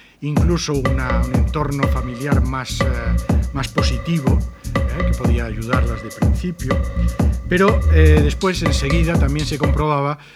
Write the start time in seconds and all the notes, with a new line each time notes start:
0.37 D#1, kick, shaker
0.50 shaker
0.74 D#1, shaker
0.85 kick, cross-stick, shaker
0.99 shaker
1.10 A#1, cross-stick
1.23 shaker
1.34 kick, shaker
1.47 shaker
1.58 D#1
1.72 shaker
1.83 kick, cross-stick, shaker
1.96 D#1, shaker
2.21 shaker
2.32 D#1, kick, shaker
2.45 shaker
2.69 D#1, shaker
2.81 kick, cross-stick, shaker
2.94 shaker
3.05 A#1
3.18 shaker
3.29 kick, shaker
3.43 shaker
3.53 D#1
3.67 shaker
3.78 kick, cross-stick, shaker
3.91 D#1, shaker
4.16 shaker
4.27 D#1, kick, shaker
4.40 shaker
4.64 D#1, shaker
4.76 kick, cross-stick, shaker
4.89 shaker
5.00 A#1, cross-stick
5.13 shaker
5.24 kick, shaker
5.38 shaker
5.49 D#1
5.62 shaker
5.73 kick, cross-stick, shaker
5.86 D#1, shaker
6.11 shaker
6.22 D#1, kick, shaker
6.35 shaker
6.59 D#1, shaker
6.71 kick, cross-stick, shaker
6.84 shaker
6.95 A#1
7.08 shaker
7.19 kick, shaker
7.33 shaker
7.44 D#1
7.57 shaker
7.68 kick, cross-stick, shaker
7.81 D#2, shaker
8.06 shaker
8.17 D#1, kick, shaker
8.30 shaker
8.41 open hi-hat
8.54 D#1, shaker
8.66 kick, cross-stick, shaker
8.79 shaker
8.90 A#1, cross-stick, open hi-hat
9.03 shaker
9.15 kick, shaker
9.28 shaker
9.39 D#1, open hi-hat
9.52 shaker
9.63 kick, cross-stick, shaker
9.76 D#1, shaker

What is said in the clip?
incluso un entorno familiar más, eh, más positivo, que podía ayudarlas de principio. Pero después, enseguida, también se comprobaba